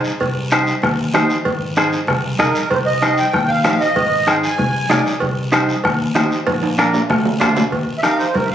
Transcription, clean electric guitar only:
0, 0, Header, 1, 2, 480
1, 0, Start_track
1, 0, Tempo, 313316
1, 313, Time_signature, 4, 2, 24, 8
1, 13088, End_track
2, 0, Start_track
2, 0, Title_t, "Clean electric guitar"
2, 0, Program_c, 0, 27
2, 0, Note_on_c, 0, 63, 74
2, 0, Note_on_c, 0, 68, 68
2, 0, Note_on_c, 0, 72, 80
2, 166, Note_off_c, 0, 63, 0
2, 169, Note_off_c, 0, 68, 0
2, 173, Note_off_c, 0, 72, 0
2, 795, Note_on_c, 0, 63, 77
2, 806, Note_on_c, 0, 67, 76
2, 814, Note_on_c, 0, 72, 101
2, 1130, Note_off_c, 0, 63, 0
2, 1135, Note_off_c, 0, 67, 0
2, 1140, Note_off_c, 0, 72, 0
2, 1751, Note_on_c, 0, 63, 89
2, 1760, Note_on_c, 0, 67, 77
2, 1770, Note_on_c, 0, 72, 94
2, 2088, Note_off_c, 0, 63, 0
2, 2090, Note_off_c, 0, 67, 0
2, 2097, Note_off_c, 0, 72, 0
2, 2711, Note_on_c, 0, 63, 82
2, 2721, Note_on_c, 0, 68, 77
2, 2729, Note_on_c, 0, 72, 99
2, 3048, Note_off_c, 0, 63, 0
2, 3050, Note_off_c, 0, 68, 0
2, 3056, Note_off_c, 0, 72, 0
2, 3661, Note_on_c, 0, 63, 71
2, 3666, Note_on_c, 0, 68, 69
2, 3669, Note_on_c, 0, 75, 83
2, 4003, Note_off_c, 0, 63, 0
2, 4003, Note_off_c, 0, 68, 0
2, 4006, Note_off_c, 0, 75, 0
2, 4630, Note_on_c, 0, 63, 70
2, 4643, Note_on_c, 0, 72, 75
2, 4646, Note_on_c, 0, 67, 57
2, 4968, Note_off_c, 0, 63, 0
2, 4971, Note_off_c, 0, 67, 0
2, 4973, Note_off_c, 0, 72, 0
2, 5582, Note_on_c, 0, 63, 69
2, 5590, Note_on_c, 0, 67, 68
2, 5600, Note_on_c, 0, 72, 79
2, 5923, Note_off_c, 0, 63, 0
2, 5924, Note_off_c, 0, 67, 0
2, 5931, Note_off_c, 0, 72, 0
2, 6539, Note_on_c, 0, 63, 63
2, 6548, Note_on_c, 0, 68, 69
2, 6558, Note_on_c, 0, 72, 70
2, 6881, Note_off_c, 0, 63, 0
2, 6887, Note_off_c, 0, 68, 0
2, 6887, Note_off_c, 0, 72, 0
2, 7501, Note_on_c, 0, 63, 83
2, 7510, Note_on_c, 0, 68, 80
2, 7518, Note_on_c, 0, 74, 99
2, 7842, Note_off_c, 0, 63, 0
2, 7846, Note_off_c, 0, 68, 0
2, 7850, Note_off_c, 0, 74, 0
2, 8458, Note_on_c, 0, 63, 85
2, 8463, Note_on_c, 0, 67, 78
2, 8469, Note_on_c, 0, 72, 93
2, 8800, Note_off_c, 0, 63, 0
2, 8803, Note_off_c, 0, 67, 0
2, 8805, Note_off_c, 0, 72, 0
2, 9423, Note_on_c, 0, 63, 83
2, 9435, Note_on_c, 0, 67, 81
2, 9442, Note_on_c, 0, 72, 96
2, 9763, Note_off_c, 0, 63, 0
2, 9768, Note_off_c, 0, 67, 0
2, 9772, Note_off_c, 0, 72, 0
2, 10392, Note_on_c, 0, 62, 84
2, 10399, Note_on_c, 0, 65, 72
2, 10408, Note_on_c, 0, 70, 99
2, 10728, Note_off_c, 0, 62, 0
2, 10732, Note_off_c, 0, 65, 0
2, 10733, Note_off_c, 0, 70, 0
2, 11340, Note_on_c, 0, 62, 80
2, 11354, Note_on_c, 0, 65, 78
2, 11354, Note_on_c, 0, 72, 90
2, 11684, Note_off_c, 0, 62, 0
2, 11686, Note_off_c, 0, 65, 0
2, 11689, Note_off_c, 0, 72, 0
2, 12300, Note_on_c, 0, 63, 66
2, 12305, Note_on_c, 0, 67, 61
2, 12316, Note_on_c, 0, 70, 74
2, 12643, Note_off_c, 0, 63, 0
2, 12646, Note_off_c, 0, 67, 0
2, 12649, Note_off_c, 0, 70, 0
2, 13088, End_track
0, 0, End_of_file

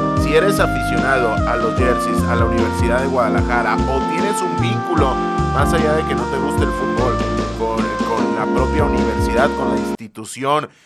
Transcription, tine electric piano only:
0, 0, Header, 1, 2, 480
1, 0, Start_track
1, 0, Tempo, 800000
1, 1064, Time_signature, 4, 2, 24, 8
1, 5971, End_track
2, 0, Start_track
2, 0, Title_t, "Tine electric piano"
2, 0, Program_c, 0, 4
2, 0, Control_c, 0, 64, 127
2, 0, Note_on_c, 0, 51, 74
2, 0, Note_on_c, 0, 55, 66
2, 0, Note_on_c, 0, 60, 74
2, 0, Note_on_c, 0, 63, 86
2, 7, Note_off_c, 0, 60, 0
2, 7, Note_on_c, 0, 60, 66
2, 17, Note_off_c, 0, 63, 0
2, 17, Note_on_c, 0, 63, 81
2, 1034, Note_off_c, 0, 51, 0
2, 1039, Note_off_c, 0, 55, 0
2, 1044, Note_off_c, 0, 60, 0
2, 1049, Note_off_c, 0, 63, 0
2, 1061, Note_on_c, 0, 53, 86
2, 1066, Note_on_c, 0, 58, 84
2, 1071, Control_c, 0, 64, 0
2, 1072, Note_on_c, 0, 60, 82
2, 1076, Note_on_c, 0, 65, 98
2, 1164, Control_c, 0, 64, 127
2, 1401, Note_off_c, 0, 53, 0
2, 1404, Note_off_c, 0, 58, 0
2, 1406, Note_off_c, 0, 60, 0
2, 1409, Note_off_c, 0, 65, 0
2, 1432, Note_on_c, 0, 53, 81
2, 1436, Note_on_c, 0, 58, 73
2, 1442, Note_on_c, 0, 60, 77
2, 1446, Note_on_c, 0, 65, 88
2, 1882, Note_off_c, 0, 53, 0
2, 1884, Note_off_c, 0, 58, 0
2, 1887, Note_off_c, 0, 60, 0
2, 1889, Note_off_c, 0, 65, 0
2, 1909, Note_on_c, 0, 53, 77
2, 1920, Note_on_c, 0, 58, 67
2, 1930, Note_on_c, 0, 60, 68
2, 1942, Note_on_c, 0, 65, 78
2, 2955, Note_off_c, 0, 53, 0
2, 2961, Note_off_c, 0, 58, 0
2, 2966, Note_off_c, 0, 60, 0
2, 2972, Note_off_c, 0, 65, 0
2, 2985, Note_on_c, 0, 53, 89
2, 2990, Note_on_c, 0, 57, 84
2, 2993, Control_c, 0, 64, 0
2, 2994, Note_on_c, 0, 62, 84
2, 2999, Note_on_c, 0, 65, 94
2, 3106, Control_c, 0, 64, 127
2, 3323, Note_off_c, 0, 53, 0
2, 3325, Note_off_c, 0, 57, 0
2, 3327, Note_off_c, 0, 62, 0
2, 3330, Note_off_c, 0, 65, 0
2, 3354, Note_on_c, 0, 53, 76
2, 3360, Note_on_c, 0, 57, 76
2, 3365, Note_on_c, 0, 62, 72
2, 3369, Note_on_c, 0, 65, 89
2, 3803, Note_off_c, 0, 53, 0
2, 3806, Note_off_c, 0, 57, 0
2, 3808, Note_off_c, 0, 62, 0
2, 3810, Note_off_c, 0, 65, 0
2, 3826, Note_on_c, 0, 53, 73
2, 3835, Note_on_c, 0, 57, 68
2, 3847, Note_on_c, 0, 62, 70
2, 3857, Note_on_c, 0, 65, 84
2, 4874, Note_off_c, 0, 53, 0
2, 4878, Note_off_c, 0, 57, 0
2, 4884, Note_off_c, 0, 62, 0
2, 4889, Note_off_c, 0, 65, 0
2, 4904, Note_on_c, 0, 56, 93
2, 4909, Note_on_c, 0, 58, 80
2, 4912, Control_c, 0, 64, 0
2, 4914, Note_on_c, 0, 61, 81
2, 4919, Note_on_c, 0, 65, 94
2, 5013, Control_c, 0, 64, 127
2, 5243, Note_off_c, 0, 56, 0
2, 5245, Note_off_c, 0, 58, 0
2, 5248, Note_off_c, 0, 61, 0
2, 5250, Note_off_c, 0, 65, 0
2, 5275, Note_on_c, 0, 56, 86
2, 5280, Note_on_c, 0, 58, 80
2, 5287, Note_on_c, 0, 61, 77
2, 5292, Note_on_c, 0, 65, 87
2, 5723, Note_off_c, 0, 56, 0
2, 5726, Note_off_c, 0, 58, 0
2, 5729, Note_off_c, 0, 61, 0
2, 5732, Note_off_c, 0, 65, 0
2, 5746, Note_on_c, 0, 56, 82
2, 5754, Note_on_c, 0, 58, 73
2, 5765, Note_on_c, 0, 61, 68
2, 5775, Note_on_c, 0, 65, 81
2, 5971, Note_off_c, 0, 56, 0
2, 5971, Note_off_c, 0, 58, 0
2, 5971, Note_off_c, 0, 61, 0
2, 5971, Note_off_c, 0, 65, 0
2, 5971, End_track
0, 0, End_of_file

